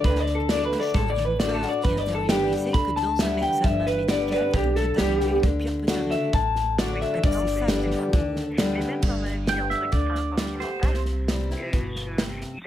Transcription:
<<
  \new Staff \with { instrumentName = "Pedal steel guitar" } { \time 4/4 \key g \major \tempo 4 = 134 r1 | r1 | r1 | r1 |
r1 | r4 g''8 e''8 d''4. c''8~ | c''8 r2. r8 | }
  \new Staff \with { instrumentName = "Clean electric guitar" } { \time 4/4 \key g \major \tuplet 3/2 { b'8 d''8 a'8 d''8 b'8 d''8 a'8 d''8 b'8 d''8 a'8 d''8 } | \tuplet 3/2 { b'8 d''8 a'8 } g'8 r8 b''8 a''8 e''8 g''8 | e''8 b'8 d''8 b'8 g'8 a'8 g'4 | r4. e''8 a''4 d''8 e''8 |
d''2. r4 | r1 | r1 | }
  \new Staff \with { instrumentName = "Steel-string acoustic guitar" } { \clef bass \time 4/4 \key g \major << { r4 <d a d' fis'>4 r4 <d a d' fis'>8 <d' fis'>8 | r4 <d g b g'>4 r4 <d g b g'>4 | r4 <d g b g'>4 r4 <d g b g'>4 | r4 <d a d' fis'>4 r4 <d a d' fis'>4 |
r4 <d g b g'>4 r4 <d g b g'>4 | r4 <d g b g'>4 r4 <d g b g'>8 <b g'>8 | r4 <e g c' e'>8 <c' e'>8 r2 | } \\ { d2 a,2 | g,2 d2 | g,2 r2 | d2 a,2 |
g,2 d2 | g,2 d2 | c2 b,4 c4 | } >> }
  \new Staff \with { instrumentName = "Upright bass" } { \clef bass \time 4/4 \key g \major d,2 a,,2 | g,,2 d,2 | g,,2 b,,4 c,4 | d,2 a,,2 |
g,,2 d,2 | g,,2 d,2 | c,2 g,,2 | }
  \new DrumStaff \with { instrumentName = "Drums" } \drummode { \time 4/4 <bd sn>16 sn16 sn8 <hhp sn>8 sn8 <bd sn>8 sn8 <hhp sn>8 sn8 | <bd sn>16 sn16 sn8 <hhp sn>8 sn8 <bd sn>8 sn8 <hhp sn>8 sn8 | <bd sn>8 sn8 <hhp sn>8 sn8 <bd sn>8 sn8 <hhp sn>8 sn8 | <bd sn>8 sn8 <hhp sn>8 sn8 <bd sn>8 sn8 <hhp sn>8 sn8 |
<bd sn>8 sn8 <hhp sn>8 sn8 <bd sn>8 sn8 <hhp sn>8 sn8 | <cymc bd sn>8 sn8 <hhp sn>8 sn8 <bd sn>8 sn8 <hhp sn>8 sn8 | <bd sn>16 sn16 sn8 <hhp sn>8 sn8 <bd sn>8 sn8 <hhp sn>8 sn8 | }
>>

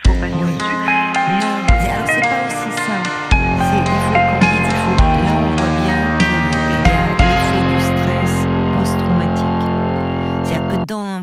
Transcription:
<<
  \new Staff \with { instrumentName = "Electric slide guitar" } { \time 3/4 \key f \dorian \tempo 4 = 104 r4. aes''8 g''4 | f''8. ees''16 f''4. r8 | aes''8 g''4 f''8 aes''4 | g''4. r4. |
f''16 r16 f''2~ f''8~ | f''2. | }
  \new Staff \with { instrumentName = "Clean electric guitar" } { \time 3/4 \key f \dorian f,8 f8 aes8 c'8 f'8 c'8 | bes,8 d8 bes8 d'8 f'8 d'8 | f,8 f8 aes8 c'8 f'8 c'8 | ees8 ees8 bes8 ees'8 g'8 ees'8 |
<f, c f aes c' aes'>8 <f, c f aes c' aes'>2~ <f, c f aes c' aes'>8~ | <f, c f aes c' aes'>2. | }
  \new Staff \with { instrumentName = "Fingered electric bass" } { \clef bass \time 3/4 \key f \dorian r2. | r2. | f,,2. | ees,2. |
f,,8 f,,2~ f,,8~ | f,,2. | }
  \new DrumStaff \with { instrumentName = "Drums" } \drummode { \time 3/4 <bd cymr>4 cymr4 cymr8 cymr8 | <bd cymr>4 cymr4 cymr8 cymr8 | <bd cymr>4 cymr4 <cymr sn>8 cymr8 | <bd cymr>4 cymr4 <cymr sn>8 cymr8 |
<bd sn>8 <cymc bd>8 r4 r4 | r4 r4 r4 | }
>>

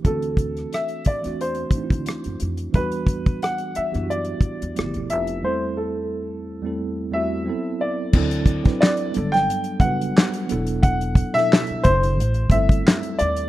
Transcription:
<<
  \new Staff \with { instrumentName = "Grand piano" } { \time 4/4 \key d \mixolydian \tempo 4 = 89 a'4 e''8 d''8 c''4. r8 | b'4 fis''8 e''8 d''4. e''8 | c''8 a'2 e''4 d''8~ | d''4 d''8. g''8. fis''4. |
fis''8. e''8. c''4 e''4 d''8 | }
  \new Staff \with { instrumentName = "Tine electric piano" } { \time 4/4 \key d \mixolydian <e a c' d' fis'>4. r16 <e a c' d' fis'>8 r16 <e a c' d' dis' e'>4~ <e a c' d' dis' e'>16 r16 | <e g b d' fis'>4. r16 <e b d' e' fis' g'>4~ <e b d' e' fis' g'>16 <f a b e' fis' g'>8. r16 | <e, g a c' e' a'>4. r16 <e, g a c' e' a'>8 r16 <e, g a c' e' fis'>8 <fis b c' e' a'>8. r16 | <fis c' d' e' a'>8 r16 <fis c' d' e' b'>8. <fis g b d' a'>8. r16 <g b d' fis' b'>4 <fis b d' e' a'>8~ |
<fis b d' e' a'>8 r16 <b, fis d' e' a'>4~ <b, fis d' e' a'>16 r8 <g a c' e' a'>4~ <g a c' e' a'>16 r16 | }
  \new Staff \with { instrumentName = "Upright bass" } { \clef bass \time 4/4 \key d \mixolydian d,4 r8. e,8. r16 d,16 r16 fis,16 f,8 | e,4 r8. fis,8. r16 e,16 g,,16 e,,16 f,,8 | r1 | d,8. r8. g,,8 r8 fis,,8 r8 e,,8~ |
e,,8. r8. fis,,8 a,,8 g,,8 r8 dis,8 | }
  \new DrumStaff \with { instrumentName = "Drums" } \drummode { \time 4/4 <hh bd>16 hh16 <hh bd>16 <hh ss>16 <hh ss>16 hh16 <hh bd>16 <hh ss>16 hh16 hh16 <hh bd>16 <hh bd>16 <hh ss>16 hh16 hh16 hh16 | <hh bd>16 hh16 <hh bd>16 <hh bd>16 <hh ss>16 hh16 hh16 <hh ss>16 hh16 hh16 <hh bd>16 hh16 <hh ss>16 hh16 hh16 hh16 | r4 r4 r4 r4 | <cymc bd>16 hh16 <hh bd>16 <hh bd sn>16 <hc sn>16 hh16 hh16 <hh sn>16 hh16 hh16 <hh bd>16 hh16 <hc sn>16 hh16 hh16 hh16 |
<hh bd>16 hh16 <hh bd>16 <hh sn>16 <hc sn>16 hh16 <hh bd>16 hh16 hh16 hh16 <hh bd>16 <hh bd>16 <hc sn>16 hh16 hh16 hh16 | }
>>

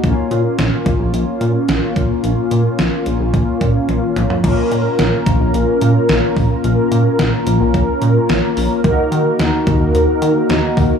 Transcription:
<<
  \new Staff \with { instrumentName = "Analog polysynth" } { \time 4/4 \key bes \minor \tempo 4 = 109 <bes des' f'>1~ | <bes des' f'>1 | <bes des' f' bes'>1~ | <bes des' f' bes'>1 |
<bes ees' ges' bes'>1 | }
  \new Staff \with { instrumentName = "Analog synth bass" } { \clef bass \time 4/4 \key bes \minor bes,,16 r16 bes,16 r16 bes,,16 r16 bes,,16 bes,,16 bes,,16 r16 bes,16 r16 bes,,16 r16 bes,,16 r16 | bes,,16 r16 bes,16 r16 bes,,16 r16 bes,,16 bes,,16 bes,,16 r16 bes,16 r16 bes,,16 r16 bes,,16 r16 | bes,,16 r16 bes,16 r16 bes,,16 r16 bes,,16 bes,,16 bes,,16 r16 bes,16 r16 bes,,16 r16 bes,,16 r16 | bes,,16 r16 bes,16 r16 bes,,16 r16 bes,,16 bes,,16 bes,,16 r16 bes,16 r16 bes,,16 r16 bes,,16 r16 |
ees,16 r16 ees16 r16 ees,16 r16 ees,16 ees,16 ees,16 r16 ees16 r16 ees,16 r16 ees,16 r16 | }
  \new DrumStaff \with { instrumentName = "Drums" } \drummode { \time 4/4 <hh bd>8 hh8 <hh sn>8 <hh bd>8 hh8 hh8 <hh sn>8 <hh bd>8 | hh8 hh8 <hh sn>8 hh8 <hh bd>8 <hh bd>8 <hh tommh>8 <hh toml>16 tomfh16 | <cymc hh bd>8 hh8 <hh sn>8 <hh bd>8 hh8 hh8 <hh sn>8 <hho bd>8 | hh8 hh8 <hh sn>8 hh8 <hh bd>8 hh8 <hh sn>8 hho8 |
<hh bd>8 hh8 <hh sn>8 <hh bd>8 hh8 hh8 <hh sn>8 <hho bd>8 | }
>>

